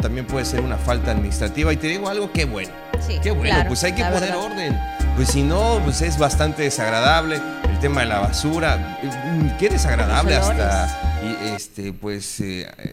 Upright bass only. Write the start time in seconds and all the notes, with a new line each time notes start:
0.29 C#2
1.62 D#2
2.94 D#2
3.52 D#2
3.97 D#2
4.99 C#2
6.33 D#2
7.64 D#2
8.23 D#2
8.68 D#2
9.70 C#2
11.03 D#2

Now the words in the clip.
También puede ser una falta administrativa. Y te digo algo, qué bueno Sí, Qué bueno, pues hay que poner orden. Pues si no, pues es bastante desagradable el tema de la basura. Mm, qué desagradable hasta y este pues eh,